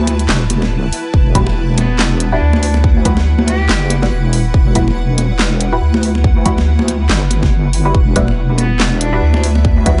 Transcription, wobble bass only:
Already playing: D2
0.28 E1
1.14 E1
2.41 D2
3.69 F#1
4.12 E1
4.54 E1
5.82 D2
7.09 G1
7.95 E1
9.22 D2

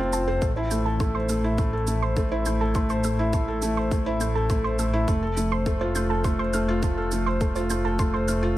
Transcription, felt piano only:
Already playing: A3 F4 A4 C5 A5
0.00 C4
0.13 F4
0.28 C5
0.42 A3
0.57 E4
0.71 A3
0.86 A4
1.00 A3
1.15 C5
1.29 A3
1.44 E4
1.59 A3
1.73 A4
1.88 A3
2.02 C5
2.17 A3
2.32 E4
2.46 A3
2.61 A4
2.75 A3
2.90 C5
3.04 A3
3.19 E4
3.34 A3
3.48 A4
3.62 A3
3.77 C5
3.92 A3
4.06 E4
4.20 A3
4.35 A4
4.50 A3
4.64 C5
4.79 A3
4.93 E4
5.08 A3
5.23 A4
5.37 A3
5.51 C5
5.66 A3
5.81 F4
5.96 A3
6.10 A4
6.25 A3
6.39 C5
6.54 A3
6.68 F4
6.83 A3
6.98 A4
7.12 A3
7.27 C5
7.41 A3
7.56 F4
7.70 A3
7.85 A4
7.99 A3
8.14 C5
8.28 A3
8.43 F4

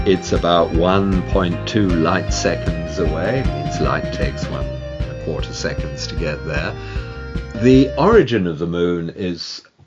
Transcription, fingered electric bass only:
Already playing: F1
0.26 F1
0.36 F2
0.55 F1
0.74 G1
0.94 G#1
1.13 A#1
1.32 G#1
1.80 G#1
1.91 G#2
2.10 G#2
2.29 G#1
2.48 A#1
2.67 C2
2.87 D2
3.06 G#1
3.35 G#1
3.45 G#2
3.64 G#1
3.84 A#1
4.03 C2
4.22 D2
4.41 C2
4.61 C2
5.00 A#1
5.19 G#1
5.39 A#1
5.58 C2
5.78 C2
5.97 A#1
6.17 C2
6.56 A#1
6.76 G#1
6.96 A#1
7.15 C2
7.34 C2
7.54 A#1
7.73 C2
8.12 A#1

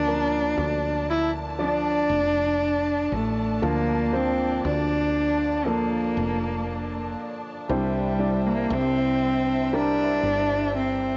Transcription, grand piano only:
Already playing: D3 F3 A#3 D4 A#4
0.07 F3 A#3 C#4 A#4
0.14 D4
1.59 F3 D4 D5
3.62 D3 F3 A#3 D4 F4
4.13 F3 A#3 D4 C5
5.66 F3 A#3 D4 A4
7.69 C3 G3 D4 E4 C5
8.19 G3 D4 E4 D5
9.73 G3 D4 E4 A#4

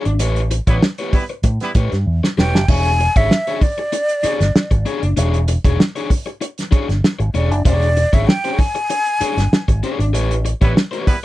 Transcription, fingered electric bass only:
0.06 G#1
0.21 A1
0.67 A1
1.44 A2
1.75 A2
1.92 G2
2.06 E2
2.38 E1
2.54 F#1
2.69 E1
3.16 G#1
4.24 muted fingered electric bass stroke
4.40 G1
4.55 muted fingered electric bass stroke
4.71 G#1
5.03 F#1
5.17 E1
5.65 E1
6.73 muted fingered electric bass stroke
6.89 G1
7.20 G#1
7.34 E1
7.51 F#1
7.65 E1
8.13 G#1
9.21 muted fingered electric bass stroke
9.37 G1
9.68 G#1
9.99 G#1
10.14 A1
10.62 A1

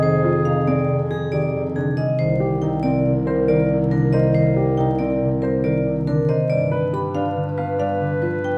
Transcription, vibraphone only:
0.03 C5
0.45 F5
0.68 D5
1.11 G#4
1.32 D5
1.76 G#4
1.97 D#5
2.19 C5
2.62 G5
2.83 D5
3.27 A#4
3.48 D5
3.91 A#4
4.13 D#5
4.35 C5
4.77 G5
4.99 D5
5.42 A#4
5.64 D5
6.07 A#4
6.29 D#5
6.50 D5
6.94 B5
7.15 F5
7.58 B4
7.80 F5
8.22 B4
8.44 G5

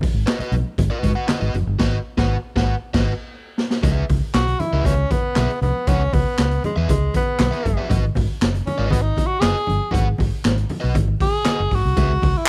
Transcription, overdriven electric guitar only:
0.26 F#4 B4 D#5
0.40 F#4 B4 D#5
0.90 F#4 B4 D#5
1.15 F#4 B4 F#5
1.27 F#4 B4 D#5
1.41 F#4 B4 D#5
1.79 F#4 B4 D#5
2.18 F#4 B4 F#5
2.56 F#4 B4 F#5
2.94 F#4 B4 D#5
3.83 G#4 B4 E5
4.73 G#4 B4 E5
5.36 G#4 B4 E5
5.88 G#4 B4 F#5
6.76 G#4 B4 E5
7.51 G#4 B4 E5
7.77 G#4 B4 E5
7.89 F#4 B4 D#5
8.78 F#4 B4 D#5
9.42 F#4 B4 D#5
9.91 F#4 B4 F#5
10.80 F#4 B4 D#5
11.45 F#4 B4 D#5
11.97 G#4 B4 E5

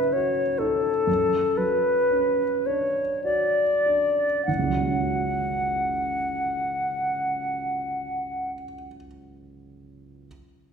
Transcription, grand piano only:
Already playing: F#2 C#3 C#4 D#4
0.15 F#4
0.60 D#4
1.07 F#2
1.58 F#3
2.11 C#4
2.67 D4
3.24 F#4
3.86 D4
4.48 F#1
4.59 C#2
4.70 F#3
4.80 G#3
4.90 C#4
5.01 F#4

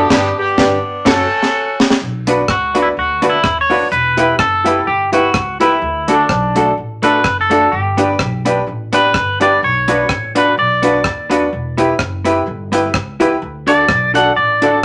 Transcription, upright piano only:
0.10 D4 G4 B4
0.58 D4 G4 B4
1.05 C#4 F#4 A4
2.27 D4 F#4 B4
2.74 D4 F#4 B4
3.22 D4 F#4 B4
3.70 D4 F#4 B4
4.17 E4 G4 B4
4.64 E4 G4 B4
5.12 E4 G4 B4
5.60 E4 G4 B4
6.08 D4 F#4 A4
6.55 D4 F#4 A4
7.03 D4 F#4 A4
7.50 D4 F#4 A4
7.98 D4 G4 B4
8.45 D4 G4 B4
8.93 D4 G4 B4
9.40 D4 G4 B4
9.88 D4 F#4 B4
10.35 D4 F#4 B4
10.83 D4 F#4 B4
11.30 D4 F#4 B4
11.78 E4 G4 B4
12.25 E4 G4 B4
12.73 E4 G4 B4
13.20 E4 G4 B4
13.67 D4 F#4 A4
14.14 D4 F#4 A4
14.62 D4 F#4 A4

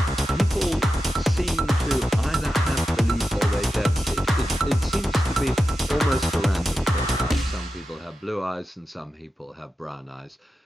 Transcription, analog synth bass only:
0.07 C#2
0.18 C#2
0.29 C#2
0.51 E1
0.61 E1
0.72 F#1
0.94 E1
1.05 E1
1.15 E1
1.37 E1
1.48 E1
1.59 E1
1.80 B1
1.91 B1
2.02 B1
2.23 E1
2.34 E1
2.45 E1
2.66 E2
2.77 E2
2.88 E2
3.10 G#1
3.20 G#1
3.31 G#1
3.53 B1
3.64 B1
3.74 B1
3.96 E1
4.07 E1
4.18 F#1
4.39 E1
4.50 E1
4.61 E1
4.82 E1
4.93 E1
5.04 E1
5.25 B1
5.36 B1
5.47 B1
5.69 E1
5.79 E1
5.90 E1
6.12 E2
6.23 E2
6.33 E2
6.55 E2
6.66 E1
6.76 E1
6.98 B1
7.09 B1
7.20 B1
7.30 D#1

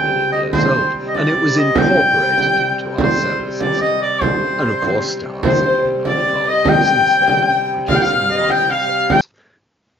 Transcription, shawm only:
Already playing: G5
0.32 D#5
0.53 C5
1.08 D#5
1.15 D5
1.58 D#5
1.78 G5
3.01 C5
3.61 D5
3.81 D#5
4.02 D5
4.22 C5
5.44 C5
6.06 D5
6.48 D#5
6.69 G5
7.91 F5
7.96 G5
8.03 F5
8.30 D#5
8.51 G5
8.71 F5
9.12 G5

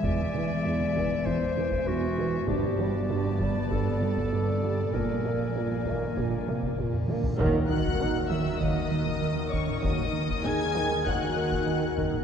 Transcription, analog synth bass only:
0.04 E2
0.34 E3
0.65 E2
0.96 E3
1.26 E2
1.57 E3
1.88 E2
2.18 E3
2.48 G2
2.79 G3
3.10 G2
3.40 G3
3.71 G2
4.01 G3
4.33 G2
4.63 G3
4.94 A#2
5.24 A#3
5.55 A#2
5.87 A#3
6.17 A#2
6.47 A#3
6.78 A#2
7.08 A#3
7.38 D#3
7.69 D#3
8.00 D#4
8.30 D#3
8.61 D#3
8.91 D#3
9.22 D#3
9.53 D#3
9.83 D#3
10.13 D#3
10.44 D#4
10.75 D#3
11.06 D#3
11.36 D#3
11.67 D#3
11.98 D#3

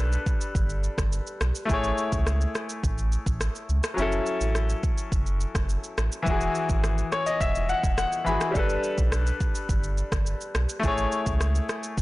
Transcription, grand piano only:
Already playing: G3 D4 A4 B4
1.65 A3 E4
1.71 G#4 C#5
3.94 F#3 C#4
3.99 E4 A4
6.22 E3 E4
6.28 F#4 G#4
7.12 C#5
7.26 D#5
7.41 E5
7.69 F#5
7.98 F#5
8.24 E3 E4 F#4 B5
8.28 G#4
8.51 G3 D4
8.56 A4 B4
10.80 A3 E4
10.85 G#4 C#5

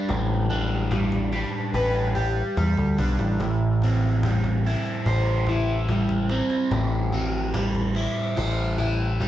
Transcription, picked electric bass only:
0.09 A1
1.74 A1
2.57 E2
2.78 D2
2.99 B1
3.20 A1
3.40 A1
5.06 A1
6.71 A1
8.37 A1

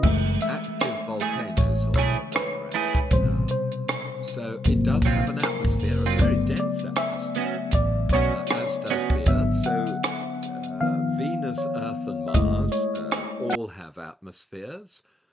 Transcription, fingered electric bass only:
0.04 F#1
1.59 A1
1.95 B1
3.12 A1
4.66 G#1
5.03 A#1
5.66 G#1
5.82 F1
6.20 G1
7.74 A1
8.10 B1
9.27 G#1
12.35 F#1

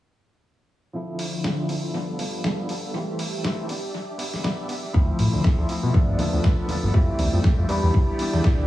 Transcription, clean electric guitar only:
0.93 F3 C4 E4 A4
1.43 F3 C4 E4 A4
1.68 F3 C4 E4 A4
1.82 C4 E4 A4
1.93 F3 B3 D4 A4
2.07 B3 D4 A4
2.18 F3 B3 D4 A4
2.43 F3 B3 D4 A4
2.68 F3 B3 D4 A4
2.82 B3 D4 A4
2.93 E3 A3 C4 G4
3.43 E3 A3 C4 G4
3.68 B3 D4 G4
3.82 D4 G4
4.07 D4 G4
4.18 B3 D4 G4
4.43 B3 D4 G4
4.68 B3 D4 G4
4.82 D4 G4
4.93 F3 C4 E4 A4
5.44 F3 C4 E4 A4
5.68 F3 C4 E4 A4
5.82 C4 E4 A4
5.93 F3 B3 D4 A4
6.08 B3 D4 A4
6.18 F3 B3 D4 A4
6.44 F3 B3 D4 A4
6.68 F3 B3 D4 A4
6.82 B3 D4 A4
6.94 E3 A3 C4 G4
7.44 E3 A3 C4 G4
7.68 E3 B3 D4 G4
7.82 B3 D4 G4
8.07 B3 D4 G4
8.18 E3 B3 D4 G4
8.43 E3 B3 D4 G4

